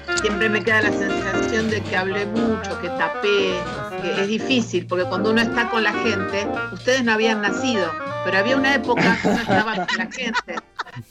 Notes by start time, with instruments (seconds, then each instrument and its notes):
Already playing: upright bass C#2
0.08 tenor saxophone F4
0.15 upright bass C2, hi-hat pedal, ride
0.21 tenor saxophone D#4
0.30 tenor saxophone F4, ride
0.40 upright bass A#1, ride
0.66 upright bass G#1, hi-hat pedal, ride
0.81 grand piano A#3 C4 D4 D#4 G4, ride
0.92 upright bass C2, ride
1.07 tenor saxophone F4, snare
1.16 upright bass A#1, hi-hat pedal, ride
1.21 tenor saxophone D#4
1.33 grand piano A3 C4 D4 D#4 G4, tenor saxophone F4
1.42 upright bass F1, ride
1.58 snare
1.68 upright bass G1, hi-hat pedal, ride
1.84 snare
1.93 upright bass A#1, open hi-hat
2.10 tenor saxophone D#3
2.19 tenor saxophone F3, closed hi-hat
2.35 tenor saxophone G#3, grand piano C4 D4 F4 A4, snare
2.45 upright bass F2, tenor saxophone A3, open hi-hat
2.62 tenor saxophone G3
2.71 tenor saxophone A#3, closed hi-hat
2.85 tenor saxophone C4, open hi-hat
2.96 upright bass E2, tenor saxophone D4, open hi-hat
3.14 tenor saxophone B3
3.22 tenor saxophone A#3, closed hi-hat
3.38 grand piano B3 D4 G#4 A#4, tenor saxophone C#4
3.47 upright bass B1, tenor saxophone D4, open hi-hat
3.56 snare
3.65 tenor saxophone B3, snare
3.72 upright bass E2, tenor saxophone G#3, closed hi-hat
3.90 tenor saxophone F#3
3.97 upright bass D#2, open hi-hat
4.02 tenor saxophone G3
4.13 tenor saxophone D3, snare
4.23 closed hi-hat
4.38 grand piano A#3 D4 F4 G4, open hi-hat
4.49 upright bass A#1, open hi-hat
4.74 closed hi-hat
4.89 open hi-hat
5.00 upright bass A1, tenor saxophone C4, open hi-hat
5.11 tenor saxophone A#3
5.16 grand piano A3 C4 D#4 G4
5.20 tenor saxophone C4
5.25 tenor saxophone D4, closed hi-hat
5.41 grand piano A#3 C4 F#4 A4, tenor saxophone F4
5.51 upright bass D2, tenor saxophone F#4, open hi-hat
5.67 tenor saxophone G4
5.77 tenor saxophone E4, closed hi-hat
5.92 upright bass A1, grand piano A#3 D4 F4 G4, tenor saxophone F#4, open hi-hat
6.02 upright bass G1, tenor saxophone F4, open hi-hat
6.19 tenor saxophone D#4
6.28 upright bass F1, tenor saxophone D4, closed hi-hat
6.44 grand piano A#3 D4 F4 A4, tenor saxophone C4
6.54 upright bass A#1, tenor saxophone A#3, open hi-hat
6.79 closed hi-hat
6.94 open hi-hat
7.05 upright bass D#2, open hi-hat
7.22 tenor saxophone C4
7.30 tenor saxophone G#3, closed hi-hat
7.46 grand piano A#3 C4 D#4 F#4, tenor saxophone A#3
7.55 upright bass G#1, tenor saxophone C4, open hi-hat
7.74 tenor saxophone D4
7.81 closed hi-hat
7.85 tenor saxophone D#4
7.96 tenor saxophone C#4, muted upright bass stroke
8.06 upright bass A#1, open hi-hat
8.11 tenor saxophone D4
8.32 closed hi-hat
8.48 grand piano A3 C4 D4 F4
8.56 upright bass F1, open hi-hat
8.83 grand piano A3 C4 D4 F4, closed hi-hat
8.98 open hi-hat
9.08 upright bass E1, open hi-hat
9.34 closed hi-hat
9.49 grand piano G3 B3 C#4 E4, snare, open hi-hat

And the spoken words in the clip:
siempre me queda la sensación de que hablé mucho, que tapé, que es difícil, porque cuando uno está con la gente, ustedes no habían nacido, pero había una época que uno estaba con la gente,